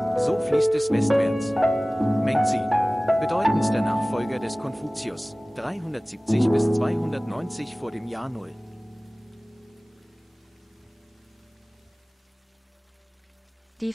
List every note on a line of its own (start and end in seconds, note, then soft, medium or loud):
0.00 0.24 A2 medium
0.00 0.25 F#3 medium
0.00 0.25 B3 medium
0.00 0.26 E4 medium
0.00 0.27 G#4 medium
0.00 0.54 E5 medium
0.00 0.55 F#5 medium
0.00 0.54 G#5 medium
0.16 0.53 B4 medium
0.52 1.06 A4 medium
0.90 1.98 A2 soft
0.90 1.98 G#3 soft
0.90 1.98 C#4 medium
1.10 1.58 C#5 loud
1.56 1.62 F#5 medium
1.62 2.38 E5 medium
1.99 2.32 A2 soft
1.99 2.32 G#3 soft
1.99 2.32 C#4 soft
2.35 2.73 F#5 medium
2.71 3.09 G#5 medium
3.08 3.46 E5 medium
3.45 3.96 A2 medium
3.45 3.97 G#3 medium
3.45 3.97 C#4 medium
3.45 5.61 A5 loud
6.28 10.72 A2 medium
6.33 10.74 F#3 medium
6.39 10.77 B3 medium
6.45 10.80 E4 medium
6.50 10.83 G#4 medium